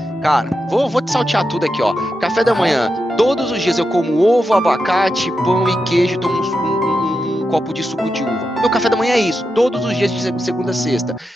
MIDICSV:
0, 0, Header, 1, 2, 480
1, 0, Start_track
1, 0, Tempo, 571973
1, 932, Time_signature, 6, 3, 24, 8
1, 6689, Tempo, 592300
1, 9292, End_track
2, 0, Start_track
2, 0, Title_t, "Grand piano"
2, 0, Program_c, 0, 0
2, 0, Control_c, 0, 64, 127
2, 0, Note_on_c, 0, 52, 34
2, 0, Note_on_c, 0, 61, 39
2, 0, Note_on_c, 0, 76, 64
2, 0, Note_on_c, 0, 78, 74
2, 86, Note_on_c, 0, 64, 39
2, 158, Note_off_c, 0, 52, 0
2, 181, Note_off_c, 0, 76, 0
2, 194, Note_on_c, 0, 76, 63
2, 203, Note_on_c, 0, 52, 43
2, 222, Control_c, 0, 64, 0
2, 230, Note_off_c, 0, 61, 0
2, 232, Note_off_c, 0, 78, 0
2, 281, Note_off_c, 0, 64, 0
2, 327, Note_on_c, 0, 61, 36
2, 434, Note_off_c, 0, 52, 0
2, 438, Note_on_c, 0, 79, 67
2, 443, Note_off_c, 0, 76, 0
2, 447, Note_on_c, 0, 52, 37
2, 521, Note_off_c, 0, 61, 0
2, 565, Note_on_c, 0, 61, 39
2, 641, Note_off_c, 0, 52, 0
2, 686, Note_on_c, 0, 52, 37
2, 760, Note_off_c, 0, 61, 0
2, 813, Note_on_c, 0, 64, 36
2, 881, Note_off_c, 0, 52, 0
2, 915, Note_on_c, 0, 81, 75
2, 926, Note_off_c, 0, 79, 0
2, 926, Note_on_c, 0, 50, 52
2, 933, Note_off_c, 0, 64, 0
2, 1048, Note_on_c, 0, 62, 46
2, 1099, Control_c, 0, 64, 127
2, 1155, Note_on_c, 0, 82, 77
2, 1163, Note_on_c, 0, 57, 41
2, 1166, Note_off_c, 0, 81, 0
2, 1245, Note_off_c, 0, 62, 0
2, 1290, Note_on_c, 0, 62, 43
2, 1362, Note_off_c, 0, 57, 0
2, 1403, Note_on_c, 0, 84, 75
2, 1407, Note_off_c, 0, 82, 0
2, 1413, Note_on_c, 0, 57, 37
2, 1486, Note_off_c, 0, 62, 0
2, 1539, Note_on_c, 0, 65, 44
2, 1608, Note_off_c, 0, 57, 0
2, 1633, Note_off_c, 0, 50, 0
2, 1647, Note_on_c, 0, 85, 88
2, 1651, Note_off_c, 0, 84, 0
2, 1654, Note_on_c, 0, 57, 52
2, 1659, Note_off_c, 0, 65, 0
2, 1666, Control_c, 0, 64, 0
2, 1779, Note_on_c, 0, 67, 43
2, 1814, Control_c, 0, 64, 127
2, 1880, Note_off_c, 0, 57, 0
2, 1885, Note_on_c, 0, 81, 76
2, 1893, Note_on_c, 0, 57, 40
2, 1894, Note_off_c, 0, 85, 0
2, 1972, Note_off_c, 0, 67, 0
2, 2009, Note_on_c, 0, 67, 44
2, 2089, Note_off_c, 0, 57, 0
2, 2116, Note_off_c, 0, 81, 0
2, 2128, Note_on_c, 0, 81, 77
2, 2135, Note_on_c, 0, 57, 39
2, 2207, Note_off_c, 0, 67, 0
2, 2251, Note_on_c, 0, 69, 42
2, 2330, Note_off_c, 0, 57, 0
2, 2364, Note_on_c, 0, 79, 86
2, 2371, Note_on_c, 0, 58, 57
2, 2375, Note_off_c, 0, 81, 0
2, 2376, Note_off_c, 0, 69, 0
2, 2386, Control_c, 0, 64, 0
2, 2490, Note_on_c, 0, 65, 46
2, 2541, Control_c, 0, 64, 127
2, 2600, Note_on_c, 0, 77, 78
2, 2609, Note_on_c, 0, 62, 44
2, 2612, Note_off_c, 0, 79, 0
2, 2687, Note_off_c, 0, 65, 0
2, 2727, Note_on_c, 0, 65, 48
2, 2806, Note_off_c, 0, 62, 0
2, 2832, Note_on_c, 0, 76, 76
2, 2844, Note_on_c, 0, 62, 49
2, 2849, Note_off_c, 0, 77, 0
2, 2924, Note_off_c, 0, 65, 0
2, 2965, Note_on_c, 0, 69, 49
2, 3043, Note_off_c, 0, 62, 0
2, 3074, Note_off_c, 0, 58, 0
2, 3079, Note_on_c, 0, 77, 84
2, 3084, Note_off_c, 0, 76, 0
2, 3086, Note_on_c, 0, 58, 52
2, 3108, Control_c, 0, 64, 0
2, 3163, Note_off_c, 0, 69, 0
2, 3204, Note_on_c, 0, 65, 45
2, 3323, Note_on_c, 0, 62, 48
2, 3403, Note_off_c, 0, 65, 0
2, 3449, Note_on_c, 0, 65, 46
2, 3522, Note_off_c, 0, 62, 0
2, 3563, Note_on_c, 0, 62, 48
2, 3644, Note_off_c, 0, 65, 0
2, 3680, Note_on_c, 0, 69, 47
2, 3760, Note_off_c, 0, 62, 0
2, 3787, Note_off_c, 0, 58, 0
2, 3791, Note_on_c, 0, 86, 106
2, 3800, Note_on_c, 0, 57, 63
2, 3805, Note_off_c, 0, 77, 0
2, 3807, Note_off_c, 0, 69, 0
2, 3919, Note_on_c, 0, 66, 57
2, 3985, Control_c, 0, 64, 127
2, 4025, Note_on_c, 0, 84, 77
2, 4033, Note_on_c, 0, 60, 51
2, 4040, Note_off_c, 0, 86, 0
2, 4116, Note_off_c, 0, 66, 0
2, 4159, Note_on_c, 0, 66, 52
2, 4233, Note_off_c, 0, 60, 0
2, 4284, Note_on_c, 0, 60, 49
2, 4355, Note_off_c, 0, 66, 0
2, 4399, Note_on_c, 0, 69, 52
2, 4478, Note_off_c, 0, 60, 0
2, 4499, Note_off_c, 0, 57, 0
2, 4512, Note_on_c, 0, 83, 95
2, 4515, Note_off_c, 0, 84, 0
2, 4519, Note_on_c, 0, 47, 66
2, 4523, Note_off_c, 0, 69, 0
2, 4539, Control_c, 0, 64, 0
2, 4643, Note_on_c, 0, 59, 52
2, 4682, Control_c, 0, 64, 127
2, 4747, Note_on_c, 0, 87, 96
2, 4757, Note_on_c, 0, 54, 55
2, 4760, Note_off_c, 0, 83, 0
2, 4837, Note_off_c, 0, 59, 0
2, 4881, Note_on_c, 0, 59, 49
2, 4954, Note_off_c, 0, 54, 0
2, 5006, Note_on_c, 0, 54, 50
2, 5077, Note_off_c, 0, 59, 0
2, 5121, Note_on_c, 0, 66, 48
2, 5199, Note_off_c, 0, 54, 0
2, 5222, Note_off_c, 0, 47, 0
2, 5238, Note_off_c, 0, 87, 0
2, 5238, Note_on_c, 0, 84, 102
2, 5245, Note_off_c, 0, 66, 0
2, 5247, Note_on_c, 0, 48, 64
2, 5260, Control_c, 0, 64, 0
2, 5366, Note_on_c, 0, 55, 56
2, 5421, Control_c, 0, 64, 127
2, 5478, Note_on_c, 0, 83, 99
2, 5484, Note_off_c, 0, 84, 0
2, 5486, Note_on_c, 0, 60, 54
2, 5560, Note_off_c, 0, 55, 0
2, 5614, Note_on_c, 0, 55, 58
2, 5679, Note_off_c, 0, 60, 0
2, 5722, Note_on_c, 0, 84, 97
2, 5723, Note_off_c, 0, 83, 0
2, 5729, Note_on_c, 0, 60, 53
2, 5803, Note_off_c, 0, 55, 0
2, 5846, Note_on_c, 0, 64, 52
2, 5921, Note_off_c, 0, 60, 0
2, 5961, Note_off_c, 0, 48, 0
2, 5965, Note_off_c, 0, 84, 0
2, 5974, Note_on_c, 0, 48, 58
2, 5977, Control_c, 0, 64, 0
2, 6039, Note_off_c, 0, 64, 0
2, 6094, Note_on_c, 0, 55, 52
2, 6217, Note_on_c, 0, 60, 48
2, 6283, Note_off_c, 0, 55, 0
2, 6341, Note_on_c, 0, 55, 50
2, 6405, Note_off_c, 0, 60, 0
2, 6456, Note_on_c, 0, 60, 51
2, 6528, Note_off_c, 0, 55, 0
2, 6586, Note_on_c, 0, 64, 48
2, 6646, Note_off_c, 0, 60, 0
2, 6672, Note_off_c, 0, 48, 0
2, 6699, Note_off_c, 0, 64, 0
2, 6699, Note_on_c, 0, 76, 99
2, 6708, Note_on_c, 0, 57, 70
2, 6825, Note_on_c, 0, 60, 51
2, 6847, Control_c, 0, 64, 127
2, 6926, Note_off_c, 0, 57, 0
2, 6930, Note_off_c, 0, 76, 0
2, 6930, Note_on_c, 0, 77, 84
2, 6938, Note_on_c, 0, 57, 55
2, 7005, Note_off_c, 0, 60, 0
2, 7056, Note_on_c, 0, 60, 50
2, 7121, Note_off_c, 0, 57, 0
2, 7163, Note_off_c, 0, 77, 0
2, 7169, Note_on_c, 0, 81, 96
2, 7178, Note_on_c, 0, 57, 45
2, 7238, Note_off_c, 0, 60, 0
2, 7293, Note_on_c, 0, 65, 51
2, 7359, Note_off_c, 0, 57, 0
2, 7400, Note_on_c, 0, 79, 88
2, 7403, Note_off_c, 0, 81, 0
2, 7408, Note_on_c, 0, 57, 55
2, 7410, Control_c, 0, 64, 0
2, 7477, Note_off_c, 0, 65, 0
2, 7529, Note_on_c, 0, 60, 43
2, 7632, Note_off_c, 0, 57, 0
2, 7638, Note_on_c, 0, 77, 84
2, 7639, Note_off_c, 0, 79, 0
2, 7644, Note_on_c, 0, 57, 42
2, 7716, Note_off_c, 0, 60, 0
2, 7769, Note_on_c, 0, 60, 43
2, 7835, Note_off_c, 0, 57, 0
2, 7892, Note_on_c, 0, 57, 45
2, 7958, Note_off_c, 0, 60, 0
2, 8013, Note_on_c, 0, 65, 41
2, 8081, Note_off_c, 0, 57, 0
2, 8119, Note_on_c, 0, 75, 78
2, 8124, Note_off_c, 0, 77, 0
2, 8129, Note_on_c, 0, 47, 57
2, 8130, Note_off_c, 0, 65, 0
2, 8246, Note_on_c, 0, 59, 48
2, 8261, Control_c, 0, 64, 127
2, 8370, Note_on_c, 0, 54, 42
2, 8440, Note_off_c, 0, 59, 0
2, 8493, Note_on_c, 0, 59, 43
2, 8562, Note_off_c, 0, 54, 0
2, 8613, Note_on_c, 0, 54, 40
2, 8683, Note_off_c, 0, 59, 0
2, 8733, Note_on_c, 0, 66, 50
2, 8803, Note_off_c, 0, 54, 0
2, 8837, Note_off_c, 0, 47, 0
2, 8846, Note_off_c, 0, 75, 0
2, 8849, Note_on_c, 0, 47, 54
2, 8860, Control_c, 0, 64, 0
2, 8923, Note_off_c, 0, 66, 0
2, 8971, Note_on_c, 0, 59, 42
2, 9091, Note_on_c, 0, 54, 38
2, 9163, Note_off_c, 0, 59, 0
2, 9216, Note_on_c, 0, 59, 39
2, 9284, Note_off_c, 0, 54, 0
2, 9292, Note_off_c, 0, 47, 0
2, 9292, Note_off_c, 0, 59, 0
2, 9292, End_track
0, 0, End_of_file